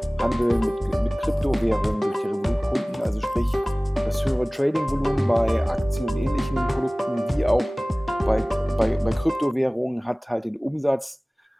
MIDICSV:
0, 0, Header, 1, 6, 480
1, 0, Start_track
1, 0, Tempo, 606061
1, 737, Time_signature, 4, 2, 24, 8
1, 7533, End_track
2, 0, Start_track
2, 0, Title_t, "Kora"
2, 0, Program_c, 0, 46
2, 0, Note_on_c, 0, 67, 86
2, 0, Note_on_c, 0, 74, 84
2, 155, Note_on_c, 0, 72, 71
2, 393, Note_off_c, 0, 67, 0
2, 396, Note_on_c, 0, 67, 100
2, 491, Note_off_c, 0, 67, 0
2, 494, Note_on_c, 0, 67, 80
2, 554, Note_off_c, 0, 74, 0
2, 733, Note_on_c, 0, 74, 115
2, 873, Note_off_c, 0, 74, 0
2, 877, Note_on_c, 0, 74, 85
2, 1096, Note_off_c, 0, 72, 0
2, 1357, Note_on_c, 0, 72, 80
2, 1594, Note_off_c, 0, 67, 0
2, 1597, Note_on_c, 0, 67, 116
2, 1693, Note_off_c, 0, 67, 0
2, 1696, Note_on_c, 0, 67, 81
2, 1754, Note_off_c, 0, 74, 0
2, 1935, Note_on_c, 0, 74, 94
2, 2077, Note_off_c, 0, 74, 0
2, 2080, Note_on_c, 0, 74, 73
2, 2298, Note_off_c, 0, 72, 0
2, 2559, Note_on_c, 0, 72, 75
2, 2798, Note_off_c, 0, 67, 0
2, 2801, Note_on_c, 0, 67, 110
2, 2894, Note_off_c, 0, 67, 0
2, 2898, Note_on_c, 0, 67, 80
2, 2958, Note_off_c, 0, 74, 0
2, 3137, Note_on_c, 0, 74, 105
2, 3278, Note_off_c, 0, 74, 0
2, 3282, Note_on_c, 0, 74, 77
2, 3500, Note_off_c, 0, 72, 0
2, 3762, Note_on_c, 0, 72, 76
2, 3997, Note_off_c, 0, 67, 0
2, 4000, Note_on_c, 0, 67, 106
2, 4096, Note_off_c, 0, 67, 0
2, 4099, Note_on_c, 0, 67, 82
2, 4159, Note_off_c, 0, 74, 0
2, 4339, Note_on_c, 0, 74, 108
2, 4477, Note_off_c, 0, 74, 0
2, 4480, Note_on_c, 0, 74, 74
2, 4702, Note_off_c, 0, 72, 0
2, 4961, Note_on_c, 0, 72, 73
2, 5197, Note_on_c, 0, 65, 81
2, 5217, Note_off_c, 0, 67, 0
2, 5296, Note_on_c, 0, 67, 67
2, 5358, Note_off_c, 0, 74, 0
2, 5537, Note_on_c, 0, 74, 97
2, 5676, Note_off_c, 0, 74, 0
2, 5679, Note_on_c, 0, 74, 78
2, 5901, Note_off_c, 0, 72, 0
2, 6158, Note_on_c, 0, 72, 74
2, 6395, Note_off_c, 0, 65, 0
2, 6398, Note_on_c, 0, 65, 73
2, 6414, Note_off_c, 0, 67, 0
2, 6498, Note_on_c, 0, 67, 94
2, 6557, Note_off_c, 0, 74, 0
2, 6735, Note_on_c, 0, 74, 101
2, 6876, Note_off_c, 0, 74, 0
2, 6879, Note_on_c, 0, 74, 73
2, 7099, Note_off_c, 0, 72, 0
2, 7359, Note_on_c, 0, 72, 85
2, 7533, Note_off_c, 0, 65, 0
2, 7533, Note_off_c, 0, 67, 0
2, 7533, Note_off_c, 0, 72, 0
2, 7533, Note_off_c, 0, 74, 0
2, 7533, End_track
3, 0, Start_track
3, 0, Title_t, "Singing bowl"
3, 0, Program_c, 1, 14
3, 4580, Note_on_c, 1, 67, 71
3, 7533, Note_off_c, 1, 67, 0
3, 7533, End_track
4, 0, Start_track
4, 0, Title_t, "Analog synth bass"
4, 0, Program_c, 2, 38
4, 15, Note_on_c, 2, 26, 104
4, 326, Note_off_c, 2, 26, 0
4, 397, Note_on_c, 2, 31, 98
4, 465, Note_off_c, 2, 31, 0
4, 636, Note_on_c, 2, 31, 100
4, 704, Note_off_c, 2, 31, 0
4, 735, Note_on_c, 2, 31, 100
4, 914, Note_off_c, 2, 31, 0
4, 973, Note_on_c, 2, 31, 90
4, 1525, Note_off_c, 2, 31, 0
4, 1937, Note_on_c, 2, 31, 86
4, 2034, Note_off_c, 2, 31, 0
4, 2077, Note_on_c, 2, 34, 93
4, 2145, Note_off_c, 2, 34, 0
4, 2657, Note_on_c, 2, 31, 101
4, 2835, Note_off_c, 2, 31, 0
4, 2898, Note_on_c, 2, 31, 94
4, 3447, Note_off_c, 2, 31, 0
4, 3859, Note_on_c, 2, 26, 98
4, 4092, Note_off_c, 2, 26, 0
4, 4097, Note_on_c, 2, 43, 88
4, 4194, Note_off_c, 2, 43, 0
4, 4338, Note_on_c, 2, 38, 91
4, 4480, Note_on_c, 2, 26, 105
4, 4492, Note_off_c, 2, 38, 0
4, 4546, Note_off_c, 2, 26, 0
4, 4579, Note_on_c, 2, 31, 101
4, 4756, Note_off_c, 2, 31, 0
4, 4817, Note_on_c, 2, 31, 93
4, 5367, Note_off_c, 2, 31, 0
4, 5777, Note_on_c, 2, 31, 83
4, 5874, Note_off_c, 2, 31, 0
4, 5916, Note_on_c, 2, 34, 98
4, 5984, Note_off_c, 2, 34, 0
4, 6496, Note_on_c, 2, 31, 103
4, 6674, Note_off_c, 2, 31, 0
4, 6732, Note_on_c, 2, 31, 89
4, 7284, Note_off_c, 2, 31, 0
4, 7533, End_track
5, 0, Start_track
5, 0, Title_t, "Cajon"
5, 163, Note_on_c, 9, 38, 71
5, 242, Note_off_c, 9, 38, 0
5, 403, Note_on_c, 9, 38, 65
5, 482, Note_off_c, 9, 38, 0
5, 878, Note_on_c, 9, 38, 40
5, 958, Note_off_c, 9, 38, 0
5, 1458, Note_on_c, 9, 36, 111
5, 1537, Note_off_c, 9, 36, 0
5, 1935, Note_on_c, 9, 38, 83
5, 1948, Note_on_c, 9, 36, 81
5, 2014, Note_off_c, 9, 38, 0
5, 2027, Note_off_c, 9, 36, 0
5, 2330, Note_on_c, 9, 38, 68
5, 2409, Note_off_c, 9, 38, 0
5, 2563, Note_on_c, 9, 38, 57
5, 2642, Note_off_c, 9, 38, 0
5, 2803, Note_on_c, 9, 38, 35
5, 2882, Note_off_c, 9, 38, 0
5, 3381, Note_on_c, 9, 36, 101
5, 3460, Note_off_c, 9, 36, 0
5, 3768, Note_on_c, 9, 38, 69
5, 3847, Note_off_c, 9, 38, 0
5, 3996, Note_on_c, 9, 38, 66
5, 4075, Note_off_c, 9, 38, 0
5, 4247, Note_on_c, 9, 38, 66
5, 4327, Note_off_c, 9, 38, 0
5, 4725, Note_on_c, 9, 38, 37
5, 4805, Note_off_c, 9, 38, 0
5, 5302, Note_on_c, 9, 36, 109
5, 5381, Note_off_c, 9, 36, 0
5, 5774, Note_on_c, 9, 36, 75
5, 5779, Note_on_c, 9, 38, 68
5, 5853, Note_off_c, 9, 36, 0
5, 5858, Note_off_c, 9, 38, 0
5, 6156, Note_on_c, 9, 38, 63
5, 6236, Note_off_c, 9, 38, 0
5, 6396, Note_on_c, 9, 38, 60
5, 6475, Note_off_c, 9, 38, 0
5, 6637, Note_on_c, 9, 38, 40
5, 6716, Note_off_c, 9, 38, 0
5, 7219, Note_on_c, 9, 36, 99
5, 7298, Note_off_c, 9, 36, 0
5, 7533, End_track
6, 0, Start_track
6, 0, Title_t, "Drums"
6, 19, Note_on_c, 9, 82, 77
6, 98, Note_off_c, 9, 82, 0
6, 153, Note_on_c, 9, 77, 77
6, 160, Note_on_c, 9, 82, 36
6, 232, Note_off_c, 9, 77, 0
6, 239, Note_off_c, 9, 82, 0
6, 250, Note_on_c, 9, 38, 108
6, 257, Note_on_c, 9, 82, 46
6, 329, Note_off_c, 9, 38, 0
6, 336, Note_off_c, 9, 82, 0
6, 397, Note_on_c, 9, 36, 117
6, 400, Note_on_c, 9, 82, 25
6, 477, Note_off_c, 9, 36, 0
6, 480, Note_off_c, 9, 82, 0
6, 492, Note_on_c, 9, 77, 74
6, 499, Note_on_c, 9, 82, 78
6, 571, Note_off_c, 9, 77, 0
6, 578, Note_off_c, 9, 82, 0
6, 645, Note_on_c, 9, 82, 37
6, 724, Note_off_c, 9, 82, 0
6, 735, Note_on_c, 9, 36, 126
6, 742, Note_on_c, 9, 82, 48
6, 815, Note_off_c, 9, 36, 0
6, 821, Note_off_c, 9, 82, 0
6, 884, Note_on_c, 9, 82, 26
6, 964, Note_off_c, 9, 82, 0
6, 975, Note_on_c, 9, 77, 79
6, 982, Note_on_c, 9, 82, 83
6, 1054, Note_off_c, 9, 77, 0
6, 1061, Note_off_c, 9, 82, 0
6, 1118, Note_on_c, 9, 36, 66
6, 1125, Note_on_c, 9, 82, 33
6, 1197, Note_off_c, 9, 36, 0
6, 1204, Note_off_c, 9, 82, 0
6, 1216, Note_on_c, 9, 38, 110
6, 1224, Note_on_c, 9, 82, 50
6, 1296, Note_off_c, 9, 38, 0
6, 1303, Note_off_c, 9, 82, 0
6, 1365, Note_on_c, 9, 82, 25
6, 1444, Note_off_c, 9, 82, 0
6, 1463, Note_on_c, 9, 82, 84
6, 1542, Note_off_c, 9, 82, 0
6, 1607, Note_on_c, 9, 82, 34
6, 1686, Note_off_c, 9, 82, 0
6, 1699, Note_on_c, 9, 77, 62
6, 1706, Note_on_c, 9, 82, 49
6, 1778, Note_off_c, 9, 77, 0
6, 1785, Note_off_c, 9, 82, 0
6, 1849, Note_on_c, 9, 82, 23
6, 1929, Note_off_c, 9, 82, 0
6, 1937, Note_on_c, 9, 36, 110
6, 1945, Note_on_c, 9, 82, 80
6, 2016, Note_off_c, 9, 36, 0
6, 2024, Note_off_c, 9, 82, 0
6, 2089, Note_on_c, 9, 82, 34
6, 2168, Note_off_c, 9, 82, 0
6, 2180, Note_on_c, 9, 38, 108
6, 2187, Note_on_c, 9, 82, 48
6, 2259, Note_off_c, 9, 38, 0
6, 2266, Note_off_c, 9, 82, 0
6, 2330, Note_on_c, 9, 82, 25
6, 2409, Note_off_c, 9, 82, 0
6, 2418, Note_on_c, 9, 36, 124
6, 2425, Note_on_c, 9, 82, 82
6, 2497, Note_off_c, 9, 36, 0
6, 2504, Note_off_c, 9, 82, 0
6, 2559, Note_on_c, 9, 77, 80
6, 2566, Note_on_c, 9, 82, 36
6, 2638, Note_off_c, 9, 77, 0
6, 2645, Note_off_c, 9, 82, 0
6, 2659, Note_on_c, 9, 36, 125
6, 2663, Note_on_c, 9, 82, 47
6, 2738, Note_off_c, 9, 36, 0
6, 2743, Note_off_c, 9, 82, 0
6, 2801, Note_on_c, 9, 38, 32
6, 2808, Note_on_c, 9, 82, 25
6, 2880, Note_off_c, 9, 38, 0
6, 2887, Note_off_c, 9, 82, 0
6, 2901, Note_on_c, 9, 77, 75
6, 2908, Note_on_c, 9, 82, 85
6, 2980, Note_off_c, 9, 77, 0
6, 2987, Note_off_c, 9, 82, 0
6, 3051, Note_on_c, 9, 82, 34
6, 3131, Note_off_c, 9, 82, 0
6, 3140, Note_on_c, 9, 38, 96
6, 3147, Note_on_c, 9, 82, 49
6, 3219, Note_off_c, 9, 38, 0
6, 3226, Note_off_c, 9, 82, 0
6, 3290, Note_on_c, 9, 82, 25
6, 3369, Note_off_c, 9, 82, 0
6, 3380, Note_on_c, 9, 36, 73
6, 3386, Note_on_c, 9, 82, 80
6, 3459, Note_off_c, 9, 36, 0
6, 3466, Note_off_c, 9, 82, 0
6, 3529, Note_on_c, 9, 82, 34
6, 3609, Note_off_c, 9, 82, 0
6, 3627, Note_on_c, 9, 82, 49
6, 3706, Note_off_c, 9, 82, 0
6, 3770, Note_on_c, 9, 82, 23
6, 3849, Note_off_c, 9, 82, 0
6, 3866, Note_on_c, 9, 82, 77
6, 3945, Note_off_c, 9, 82, 0
6, 4003, Note_on_c, 9, 77, 77
6, 4010, Note_on_c, 9, 82, 37
6, 4082, Note_off_c, 9, 77, 0
6, 4090, Note_off_c, 9, 82, 0
6, 4101, Note_on_c, 9, 38, 105
6, 4108, Note_on_c, 9, 82, 50
6, 4180, Note_off_c, 9, 38, 0
6, 4187, Note_off_c, 9, 82, 0
6, 4242, Note_on_c, 9, 36, 113
6, 4248, Note_on_c, 9, 82, 25
6, 4321, Note_off_c, 9, 36, 0
6, 4328, Note_off_c, 9, 82, 0
6, 4340, Note_on_c, 9, 77, 69
6, 4347, Note_on_c, 9, 82, 79
6, 4419, Note_off_c, 9, 77, 0
6, 4426, Note_off_c, 9, 82, 0
6, 4489, Note_on_c, 9, 82, 36
6, 4568, Note_off_c, 9, 82, 0
6, 4579, Note_on_c, 9, 36, 119
6, 4584, Note_on_c, 9, 82, 44
6, 4658, Note_off_c, 9, 36, 0
6, 4664, Note_off_c, 9, 82, 0
6, 4727, Note_on_c, 9, 82, 24
6, 4806, Note_off_c, 9, 82, 0
6, 4816, Note_on_c, 9, 77, 75
6, 4824, Note_on_c, 9, 82, 79
6, 4896, Note_off_c, 9, 77, 0
6, 4903, Note_off_c, 9, 82, 0
6, 4961, Note_on_c, 9, 36, 67
6, 4968, Note_on_c, 9, 82, 34
6, 5040, Note_off_c, 9, 36, 0
6, 5047, Note_off_c, 9, 82, 0
6, 5056, Note_on_c, 9, 38, 104
6, 5063, Note_on_c, 9, 82, 43
6, 5135, Note_off_c, 9, 38, 0
6, 5143, Note_off_c, 9, 82, 0
6, 5206, Note_on_c, 9, 82, 23
6, 5285, Note_off_c, 9, 82, 0
6, 5304, Note_on_c, 9, 82, 80
6, 5383, Note_off_c, 9, 82, 0
6, 5445, Note_on_c, 9, 82, 32
6, 5524, Note_off_c, 9, 82, 0
6, 5538, Note_on_c, 9, 77, 60
6, 5545, Note_on_c, 9, 82, 47
6, 5617, Note_off_c, 9, 77, 0
6, 5624, Note_off_c, 9, 82, 0
6, 5688, Note_on_c, 9, 82, 23
6, 5767, Note_off_c, 9, 82, 0
6, 5777, Note_on_c, 9, 36, 110
6, 5785, Note_on_c, 9, 82, 73
6, 5856, Note_off_c, 9, 36, 0
6, 5865, Note_off_c, 9, 82, 0
6, 5925, Note_on_c, 9, 82, 35
6, 6005, Note_off_c, 9, 82, 0
6, 6016, Note_on_c, 9, 38, 97
6, 6024, Note_on_c, 9, 82, 47
6, 6096, Note_off_c, 9, 38, 0
6, 6103, Note_off_c, 9, 82, 0
6, 6169, Note_on_c, 9, 82, 25
6, 6248, Note_off_c, 9, 82, 0
6, 6256, Note_on_c, 9, 36, 112
6, 6265, Note_on_c, 9, 82, 77
6, 6335, Note_off_c, 9, 36, 0
6, 6345, Note_off_c, 9, 82, 0
6, 6402, Note_on_c, 9, 77, 80
6, 6409, Note_on_c, 9, 82, 36
6, 6481, Note_off_c, 9, 77, 0
6, 6489, Note_off_c, 9, 82, 0
6, 6495, Note_on_c, 9, 36, 120
6, 6506, Note_on_c, 9, 82, 43
6, 6574, Note_off_c, 9, 36, 0
6, 6585, Note_off_c, 9, 82, 0
6, 6642, Note_on_c, 9, 38, 33
6, 6649, Note_on_c, 9, 82, 22
6, 6721, Note_off_c, 9, 38, 0
6, 6728, Note_off_c, 9, 82, 0
6, 6740, Note_on_c, 9, 77, 75
6, 6748, Note_on_c, 9, 82, 77
6, 6820, Note_off_c, 9, 77, 0
6, 6827, Note_off_c, 9, 82, 0
6, 6890, Note_on_c, 9, 82, 32
6, 6969, Note_off_c, 9, 82, 0
6, 6980, Note_on_c, 9, 38, 99
6, 6987, Note_on_c, 9, 82, 44
6, 7059, Note_off_c, 9, 38, 0
6, 7066, Note_off_c, 9, 82, 0
6, 7128, Note_on_c, 9, 82, 23
6, 7207, Note_off_c, 9, 82, 0
6, 7215, Note_on_c, 9, 36, 65
6, 7224, Note_on_c, 9, 82, 74
6, 7294, Note_off_c, 9, 36, 0
6, 7304, Note_off_c, 9, 82, 0
6, 7368, Note_on_c, 9, 82, 30
6, 7447, Note_off_c, 9, 82, 0
6, 7463, Note_on_c, 9, 82, 42
6, 7533, Note_off_c, 9, 82, 0
6, 7533, End_track
0, 0, End_of_file